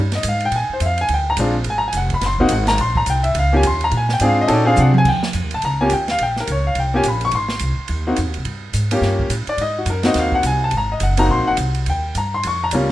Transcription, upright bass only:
0.00 0.23 G2 medium
0.24 0.51 G#2 medium
0.51 0.68 A#2 medium
0.70 muted upright bass stroke soft
0.80 1.08 F2 medium
1.09 1.36 D2 medium
1.37 1.65 A#1 loud
1.65 1.93 G#1 medium
1.93 2.20 F1 medium
2.21 2.49 F#1 medium
2.50 2.78 G#1 loud
2.79 3.06 A#1 medium
3.07 3.34 C2 medium
3.35 3.63 C#2 loud
3.63 3.91 D#2 loud
3.92 4.19 A#2 medium
4.20 4.48 G#2 medium
4.49 4.76 A#2 medium
4.78 5.05 C3 loud
5.06 5.33 D#2 medium
5.34 5.44 F2 medium
5.44 5.53 D#2 soft
5.54 5.62 C#2 medium
5.64 5.90 C#2 medium
5.92 6.19 D#2 medium
6.20 6.47 A#1 medium
6.48 6.75 C#2 medium
6.76 7.03 C2 medium
7.05 7.32 A#1 medium
7.33 7.60 G#1 medium
7.61 7.77 C2 medium
7.78 muted upright bass stroke soft
7.89 8.17 D#2 medium
8.18 8.26 F2 medium
8.27 8.36 D#2 medium
8.37 8.44 C2 medium
8.45 8.73 G2 medium
8.74 9.01 G#2 medium
9.01 9.29 G2 medium
9.30 9.47 A2 medium
9.47 muted upright bass stroke soft
9.57 9.85 G#2 medium
9.86 10.14 F#2 medium
10.15 10.42 D#2 medium
10.43 10.71 C2 medium
10.72 11.00 G#1 medium
11.01 11.28 F#1 medium
11.29 11.41 A#1 medium
11.39 11.48 G#1 medium
11.49 11.57 F#1 medium
11.58 11.86 C2 medium
11.87 12.14 D#2 medium
12.15 12.43 G2 medium
12.45 12.72 F2 medium
12.72 12.91 C#2 medium

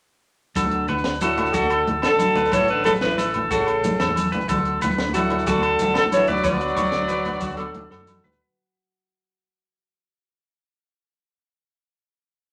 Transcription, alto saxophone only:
1.22 1.55 F#4 medium
1.53 1.86 A4 medium
2.05 2.55 A4 medium
2.53 2.69 C#5 loud
2.70 2.84 B4 medium
2.85 2.92 A4 medium
3.02 3.32 B4 medium
3.52 4.12 A4 medium
5.14 5.49 F#4 medium
5.48 5.96 A4 medium
5.97 6.04 A4 medium
6.13 6.30 C#5 medium
6.28 6.44 D5 loud
6.45 8.04 D5 loud

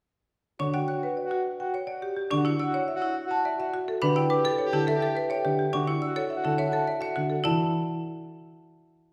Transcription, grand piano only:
0.60 0.78 D3 medium
2.32 2.50 D3 medium
4.02 4.21 D3 medium
4.73 4.92 D3 medium
5.45 5.64 D3 medium
5.74 5.92 D3 medium
6.45 6.64 D3 medium
7.17 7.35 D3 medium
7.46 7.72 E3 medium

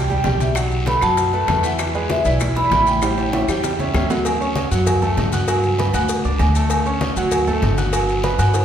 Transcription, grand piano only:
0.10 0.22 G3 medium
0.10 0.23 G4 medium
0.10 0.23 G5 medium
0.25 0.51 G3 medium
0.25 0.51 G4 medium
0.25 0.51 G5 medium
0.56 0.81 F#3 medium
0.56 0.81 F#4 medium
0.56 0.82 F#5 medium
0.87 0.99 A3 medium
0.87 0.99 A4 medium
0.87 1.00 B4 medium
1.02 1.27 F#3 medium
1.02 1.27 F#4 medium
1.02 1.28 F#5 medium
1.33 1.46 A3 medium
1.33 1.46 A4 medium
1.33 1.46 B4 medium
1.49 1.61 A3 medium
1.49 1.61 A4 medium
1.49 1.62 B4 medium
1.63 1.89 E3 medium
1.63 1.89 E4 medium
1.63 1.89 E5 medium
1.95 2.20 G#3 medium
1.95 2.20 G#4 medium
1.95 2.20 B4 medium
2.25 2.51 E3 medium
2.25 2.51 E4 medium
2.25 2.51 E5 medium
2.56 2.69 E3 medium
2.56 2.69 E4 medium
2.56 2.69 E5 medium
2.72 2.97 E3 medium
2.72 2.97 E4 medium
2.72 2.97 E5 medium
3.02 3.28 G3 medium
3.02 3.28 G4 medium
3.02 3.28 G5 medium
3.33 3.46 C#4 medium
3.33 3.46 C#5 medium
3.33 3.46 E5 medium
3.49 3.74 G3 medium
3.49 3.74 G4 medium
3.49 3.74 G5 medium
3.79 3.92 C#4 medium
3.79 3.92 C#5 medium
3.79 3.92 E5 medium
3.94 4.07 C#4 medium
3.94 4.07 C#5 medium
3.94 4.07 E5 medium
4.10 4.22 F#3 medium
4.10 4.23 F#4 medium
4.10 4.23 F#5 medium
4.40 4.66 C#4 medium
4.40 4.66 C#5 medium
4.40 4.66 C#6 medium
4.71 4.96 F#3 medium
4.71 4.97 F#4 medium
4.71 4.97 F#5 medium
5.02 5.27 A3 medium
5.02 5.27 A4 medium
5.02 5.27 A5 medium
5.33 5.46 F#4 medium
5.33 5.46 F#5 medium
5.33 5.46 F#6 medium
5.48 5.73 F#3 medium
5.48 5.73 F#4 medium
5.48 5.74 F#5 medium
5.78 5.91 B3 medium
5.78 5.91 B4 medium
5.78 5.92 B5 medium
5.94 6.19 F#4 medium
5.94 6.19 F#5 medium
5.94 6.20 F#6 medium
6.25 6.50 D4 medium
6.25 6.50 D5 medium
6.25 6.50 D6 medium
6.56 6.81 A3 medium
6.56 6.81 A4 medium
6.56 6.81 A5 medium
6.86 7.11 C#4 medium
6.86 7.11 C#5 medium
6.86 7.12 C#6 medium
7.17 7.42 F#3 loud
7.17 7.42 F#4 medium
7.17 7.42 F#5 loud
7.47 7.72 A3 medium
7.47 7.73 A4 medium
7.47 7.73 A5 medium
7.78 7.90 F#4 medium
7.78 7.91 F#5 medium
7.78 7.91 F#6 medium
7.93 8.18 F#3 medium
7.93 8.18 F#4 medium
7.93 8.19 F#5 medium
8.24 8.36 B3 medium
8.24 8.36 B4 medium
8.24 8.37 B5 medium
8.39 8.64 F#4 medium
8.39 8.64 F#5 medium
8.39 8.64 F#6 medium

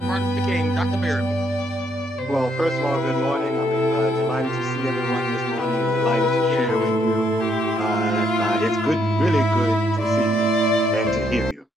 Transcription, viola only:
0.00 1.98 B3 soft
2.58 3.68 E4 soft
3.70 4.44 E4 soft
4.44 4.82 F4 soft
4.83 5.57 F4 soft
5.58 5.94 E4 soft
5.95 6.66 E4 soft
6.67 7.02 E4 soft
7.04 8.11 E4 soft
8.12 8.84 E4 soft
9.24 9.98 E4 soft
10.00 10.35 E4 soft
10.37 11.06 E4 soft
11.43 11.51 E4 soft

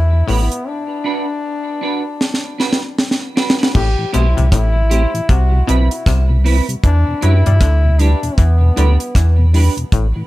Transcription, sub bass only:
0.00 0.23 E2 medium
0.29 0.49 A1 medium
3.75 3.96 A1 loud
4.15 4.35 B1 medium
4.39 4.51 C2 medium
4.52 5.06 A1 loud
5.30 5.63 C2 loud
5.70 5.89 B1 medium
6.07 6.61 C2 medium
6.84 7.04 E2 loud
7.23 7.43 F#2 loud
7.47 7.59 G2 medium
7.61 8.15 D2 loud
8.38 8.72 E2 medium
8.78 8.98 D2 loud
9.16 9.69 E2 medium
9.93 10.13 A1 loud

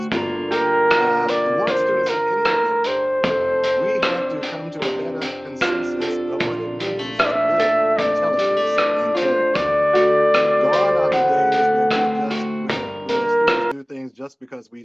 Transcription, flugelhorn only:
0.50 1.31 A#4 medium
1.30 1.72 D5 medium
1.70 2.11 C5 medium
2.09 2.88 A#4 medium
2.87 4.43 C5 medium
7.19 7.26 E5 medium
7.25 7.33 D5 medium
7.32 7.99 E5 medium
7.97 9.19 D5 medium
9.17 9.57 C5 medium
9.55 11.12 D5 medium
11.14 12.27 F#5 medium
13.09 13.71 A#4 medium

